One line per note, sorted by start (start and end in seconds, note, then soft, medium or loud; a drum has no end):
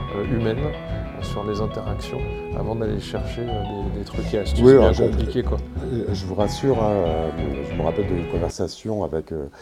0.07 0.23 E2 medium
0.07 0.23 B2 medium
0.07 0.23 E3 soft
0.07 0.23 G#3 medium
0.07 0.23 B3 soft
0.07 0.23 E4 medium
0.07 0.23 B4 medium
0.07 muted upright bass stroke medium
0.23 0.38 E1 medium
0.23 0.40 E2 medium
0.23 0.39 E2 medium
0.23 0.40 B2 medium
0.23 0.39 C#3 medium
0.23 0.40 E3 medium
0.23 0.40 G#3 medium
0.23 0.39 B3 loud
0.23 0.37 E4 medium
0.23 0.41 B4 medium
0.39 0.55 E2 medium
0.39 0.55 C#3 medium
0.39 0.53 E3 soft
0.39 0.54 G#3 medium
0.39 0.55 B3 medium
0.39 0.56 E4 medium
0.39 0.57 C#5 medium
0.39 muted upright bass stroke medium
0.54 0.71 G#1 loud
0.54 0.71 E2 medium
0.54 0.71 D3 loud
0.54 0.72 E3 medium
0.54 0.72 G#3 medium
0.54 0.71 B3 medium
0.54 0.70 E4 medium
0.54 0.74 B4 medium
0.71 0.87 E2 medium
0.71 0.88 D3 medium
0.71 0.87 E3 medium
0.71 0.87 G#3 soft
0.71 0.88 B3 soft
0.71 0.88 E4 medium
0.71 1.03 E5 medium
0.71 muted upright bass stroke medium
0.87 1.03 G#1 medium
0.87 1.04 E2 medium
0.87 1.03 E2 medium
0.87 1.05 B2 medium
0.87 1.04 C#3 loud
0.87 1.05 E3 medium
0.87 1.04 G#3 medium
0.87 1.03 B3 medium
0.87 1.02 E4 medium
1.04 1.20 E2 medium
1.04 1.20 C#3 medium
1.04 1.19 E3 soft
1.04 1.20 G#3 soft
1.04 1.21 B3 soft
1.04 1.20 E4 medium
1.04 muted upright bass stroke medium
1.20 1.35 E1 loud
1.20 1.37 E2 medium
1.20 1.37 B2 medium
1.20 1.37 E3 medium
1.20 1.37 G#3 medium
1.20 1.36 B3 medium
1.20 1.35 E4 medium
1.20 1.69 C#5 loud
1.36 1.52 E3 soft
1.36 1.53 G#3 medium
1.36 1.53 B3 soft
1.36 1.53 E4 medium
1.36 muted upright bass stroke medium
1.52 1.68 E1 medium
1.52 1.69 E2 medium
1.52 1.70 B2 medium
1.52 1.70 E3 medium
1.52 1.69 G#3 medium
1.52 1.69 B3 medium
1.52 1.67 E4 medium
1.69 1.84 E3 soft
1.69 1.85 G#3 soft
1.69 1.85 B3 medium
1.69 1.86 E4 medium
1.69 1.86 E5 medium
1.69 muted upright bass stroke medium
1.85 2.00 G#1 loud
1.85 2.02 E3 medium
1.85 2.02 G#3 medium
1.85 2.02 B3 medium
1.85 2.00 E4 medium
1.85 2.02 C#5 medium
2.01 2.18 E3 soft
2.01 2.18 G#3 soft
2.01 2.18 B3 medium
2.01 2.18 E4 medium
2.01 2.18 G#4 medium
2.01 muted upright bass stroke medium
2.18 2.33 G#1 medium
2.18 2.35 E2 medium
2.18 2.35 B2 medium
2.18 2.35 E3 medium
2.18 2.35 G#3 medium
2.18 2.34 B3 medium
2.18 2.33 E4 medium
2.18 2.82 G#4 medium
2.34 2.50 E3 soft
2.34 2.51 G#3 soft
2.34 2.51 B3 medium
2.34 2.51 E4 medium
2.34 muted upright bass stroke medium
2.51 2.65 E1 medium
2.51 2.68 E2 medium
2.51 2.68 B2 medium
2.51 2.68 E3 medium
2.51 2.68 G#3 medium
2.51 2.68 B3 medium
2.51 2.66 E4 medium
2.67 2.83 E3 medium
2.67 2.83 G#3 medium
2.67 2.84 B3 medium
2.67 2.84 E4 medium
2.67 muted upright bass stroke medium
2.83 2.98 E1 medium
2.83 3.00 E2 medium
2.83 3.00 B2 medium
2.83 3.00 E3 loud
2.83 3.00 G#3 medium
2.83 2.99 B3 loud
2.83 2.98 E4 loud
2.99 3.14 E3 medium
2.99 3.15 G#3 medium
2.99 3.16 B3 medium
2.99 3.16 E4 medium
2.99 muted upright bass stroke medium
3.15 3.31 G#1 loud
3.15 3.32 E3 medium
3.15 3.32 G#3 medium
3.15 3.31 B3 medium
3.15 3.30 E4 medium
3.15 3.31 E5 medium
3.31 3.47 E3 soft
3.31 3.48 G#3 medium
3.31 3.48 B3 medium
3.31 3.48 E4 medium
3.31 3.48 E5 medium
3.31 muted upright bass stroke medium
3.48 3.63 G#1 medium
3.48 3.64 E2 medium
3.48 3.65 B2 medium
3.48 3.65 E3 medium
3.48 3.65 G#3 medium
3.48 3.64 B3 medium
3.48 3.63 E4 medium
3.48 3.65 F#5 medium
3.64 3.80 E3 soft
3.64 3.81 G#3 soft
3.64 3.81 B3 soft
3.64 3.81 E4 medium
3.64 3.81 A5 medium
3.64 muted upright bass stroke medium
3.80 3.95 A1 loud
3.80 3.97 A2 medium
3.80 3.97 E3 medium
3.80 3.98 A3 medium
3.80 3.98 C#4 medium
3.80 3.96 E4 loud
3.97 4.13 A3 medium
3.97 4.14 C#4 medium
3.97 4.14 E4 medium
3.97 muted upright bass stroke medium
4.13 4.28 A1 medium
4.13 4.30 A2 medium
4.13 4.30 E3 medium
4.13 4.30 A3 medium
4.13 4.30 C#4 medium
4.13 4.29 E4 medium
4.13 4.25 C#5 loud
4.25 4.35 E5 medium
4.30 4.46 A3 soft
4.30 4.47 C#4 medium
4.30 4.46 E4 medium
4.30 muted upright bass stroke medium
4.35 4.45 C#5 medium
4.46 4.60 C#2 loud
4.46 4.62 E3 medium
4.46 4.63 A3 medium
4.46 4.62 C#4 medium
4.46 4.61 E4 medium
4.46 4.57 C#5 loud
4.57 4.68 E5 loud
4.61 4.78 A3 soft
4.61 4.79 C#4 soft
4.61 4.78 E4 medium
4.61 muted upright bass stroke medium
4.68 4.78 C#5 medium
4.78 4.92 C#2 loud
4.78 4.95 A2 medium
4.78 4.95 E3 medium
4.78 4.95 A3 medium
4.78 4.94 C#4 medium
4.78 4.93 E4 medium
4.78 4.89 C#5 medium
4.89 4.99 E5 medium
4.94 5.10 A3 soft
4.94 5.11 C#4 soft
4.94 5.11 E4 medium
4.99 5.10 C#5 medium
5.10 5.25 B1 loud
5.10 5.27 B2 medium
5.10 5.27 D#3 medium
5.10 5.27 A3 medium
5.10 5.26 B3 medium
5.10 5.25 F#4 medium
5.10 6.05 B4 loud
5.26 5.42 A3 soft
5.26 5.43 B3 medium
5.26 5.43 F#4 medium
5.26 muted upright bass stroke medium
5.43 5.57 B1 medium
5.43 5.59 B2 medium
5.43 5.59 D#3 medium
5.43 5.60 A3 medium
5.43 5.59 B3 medium
5.43 5.58 F#4 medium
5.59 5.75 A3 medium
5.59 5.76 B3 medium
5.59 5.75 F#4 medium
5.59 muted upright bass stroke medium
5.75 5.90 D#2 loud
5.75 5.92 D#3 medium
5.75 5.92 A3 medium
5.75 5.91 B3 medium
5.75 5.90 F#4 medium
5.91 6.07 A3 soft
5.91 6.07 B3 medium
5.91 6.08 F#4 medium
5.91 muted upright bass stroke medium
6.07 6.22 F#2 medium
6.07 6.24 B2 medium
6.07 6.24 D#3 medium
6.07 6.24 A3 medium
6.07 6.23 B3 loud
6.07 6.22 F#4 loud
6.23 6.41 A3 soft
6.23 6.41 B3 medium
6.23 6.40 F#4 medium
6.23 muted upright bass stroke medium
6.40 6.54 E1 medium
6.40 6.57 E2 medium
6.40 6.55 E2 medium
6.40 6.57 B2 medium
6.40 6.55 B2 medium
6.40 6.57 E3 medium
6.40 6.56 G#3 medium
6.40 6.56 B3 loud
6.40 6.55 E4 medium
6.40 6.72 G#5 loud
6.56 6.71 E2 medium
6.56 6.72 B2 medium
6.56 6.72 E3 soft
6.56 6.73 G#3 soft
6.56 6.73 B3 medium
6.56 6.73 E4 medium
6.56 muted upright bass stroke medium
6.72 6.87 E1 loud
6.72 6.89 E2 medium
6.72 6.88 E2 medium
6.72 6.89 B2 medium
6.72 6.88 C#3 medium
6.72 6.89 E3 medium
6.72 6.89 G#3 medium
6.72 6.88 B3 medium
6.72 6.87 E4 medium
6.72 6.88 F#5 medium
6.88 7.04 E2 medium
6.88 7.04 C#3 medium
6.88 7.03 E3 soft
6.88 7.04 G#3 medium
6.88 7.05 B3 medium
6.88 7.05 E4 medium
6.88 7.04 E5 medium
6.88 muted upright bass stroke medium
7.04 7.19 G#1 loud
7.04 7.20 E2 medium
7.04 7.20 D3 loud
7.04 7.21 E3 medium
7.04 7.22 G#3 medium
7.04 7.21 B3 medium
7.04 7.20 E4 medium
7.04 7.22 F#5 medium
7.21 7.36 E2 medium
7.21 7.36 D3 medium
7.21 7.37 E3 soft
7.21 7.37 G#3 soft
7.21 7.38 B3 soft
7.21 7.38 E4 medium
7.21 7.38 E5 medium
7.21 muted upright bass stroke medium
7.37 7.51 G#1 medium
7.37 7.53 E2 medium
7.37 7.52 E2 medium
7.37 7.54 B2 medium
7.37 7.52 C#3 medium
7.37 7.54 E3 medium
7.37 7.54 G#3 medium
7.37 7.53 B3 medium
7.37 7.52 E4 medium
7.37 7.54 C#5 loud
7.53 7.68 E2 medium
7.53 7.68 C#3 medium
7.53 7.70 E3 soft
7.53 7.69 G#3 soft
7.53 7.70 B3 soft
7.53 7.70 E4 medium
7.53 7.71 B4 medium
7.53 muted upright bass stroke medium
7.70 7.84 E1 medium
7.70 7.86 E2 medium
7.70 7.84 E2 medium
7.70 7.86 B2 medium
7.70 7.85 B2 loud
7.70 7.87 E3 medium
7.70 7.86 G#3 loud
7.70 7.85 B3 medium
7.70 7.84 E4 medium
7.70 7.86 C#5 loud
7.86 8.01 E2 medium
7.86 8.01 B2 medium
7.86 8.03 E3 soft
7.86 8.03 G#3 soft
7.86 8.03 B3 medium
7.86 8.02 E4 medium
7.86 8.02 B4 medium
7.86 muted upright bass stroke medium
8.02 8.17 E1 medium
8.02 8.17 E2 medium
8.02 8.19 E2 medium
8.02 8.19 B2 medium
8.02 8.17 C#3 loud
8.02 8.19 E3 medium
8.02 8.19 G#3 medium
8.02 8.18 B3 medium
8.02 8.17 E4 medium
8.02 8.16 G#4 medium
8.18 8.33 E2 medium
8.18 8.33 C#3 medium
8.18 8.33 E3 medium
8.18 8.34 G#3 medium
8.18 8.35 B3 medium
8.18 8.35 E4 medium
8.18 8.50 G#4 medium
8.18 muted upright bass stroke medium
8.34 8.49 G#1 medium
8.34 8.49 E2 medium
8.34 8.49 D3 loud
8.34 8.50 E3 medium
8.34 8.50 G#3 medium
8.34 8.50 B3 medium
8.34 8.49 E4 medium